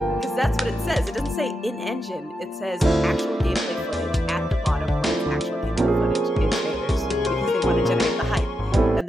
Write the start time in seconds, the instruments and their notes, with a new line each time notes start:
Already playing: analog synth bass G1, grand piano F3 A#3 A4 A#4 G5, analog synth pad G3 A#3 F4 A5
0.23 closed hi-hat
0.44 analog synth bass A1, kick
0.59 finger snap, closed hi-hat
0.96 analog synth bass G1, kick, closed hi-hat
1.07 closed hi-hat
1.18 analog synth bass G1, closed hi-hat
1.26 closed hi-hat
2.80 analog synth bass D2, grand piano A3 C4 D4 F4, analog synth pad C5 D5 E5 D6, kick, closed hi-hat, crash
2.85 grand piano E4
3.19 closed hi-hat
3.40 analog synth bass C2, kick
3.56 snare, closed hi-hat
3.78 analog synth bass E2
3.93 analog synth bass E2, closed hi-hat, open hi-hat
4.14 kick, closed hi-hat
4.29 closed hi-hat
4.51 kick
4.66 analog synth bass D2, kick, closed hi-hat
4.88 analog synth bass D3, kick
5.03 analog synth bass D2, grand piano F3 A3 C4 D4 E4, snare, closed hi-hat
5.26 analog synth bass D2
5.41 closed hi-hat
5.63 analog synth bass A1
5.76 analog synth bass A#1, grand piano F3 A#3 C4 C#4, analog synth pad A#4 G#5 C6 C#6, closed hi-hat
5.82 grand piano G4
5.88 grand piano G#4
6.15 closed hi-hat
6.36 analog synth bass G#1, kick
6.52 snare, closed hi-hat
6.74 analog synth bass C2
6.89 analog synth bass C2, kick, closed hi-hat, open hi-hat
7.10 steel-string acoustic guitar G#4, closed hi-hat
7.25 steel-string acoustic guitar C5, closed hi-hat
7.47 steel-string acoustic guitar A#4
7.62 analog synth bass A#1, grand piano F3 A#3 C4 C#4 G#4, closed hi-hat
7.85 analog synth bass A#2
8.00 analog synth bass A#1, snare, closed hi-hat
8.22 analog synth bass A#1
8.37 kick, closed hi-hat
8.59 analog synth bass G#1
8.72 analog synth bass A1, grand piano G3 B3 C4 E4, analog synth pad A4 G5 B5 C6, kick, closed hi-hat
8.78 grand piano A4